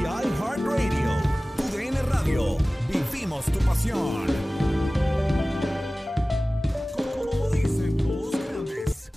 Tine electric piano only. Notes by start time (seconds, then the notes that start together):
Already playing: G3 A#3 F4 A4
0.55 G3 A#3 F4 G4
0.64 A4
2.26 G3 D4 E4 A#4
3.93 G3 C#4 E4 A4
4.60 G3 C#4 E4 A4
4.96 C5
5.18 D5
5.28 F3 G3 C4 E4
5.39 E5
5.62 D5
6.07 F5
6.30 E5
6.75 D5
6.97 C5
7.20 A#4
7.42 A4
7.63 G3 C4 D#4 G4
8.09 A4
8.55 G4
8.77 A4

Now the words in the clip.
iHeartRadio. Tu DN Radio. Vivimos tu pasión. Dicen los grandes,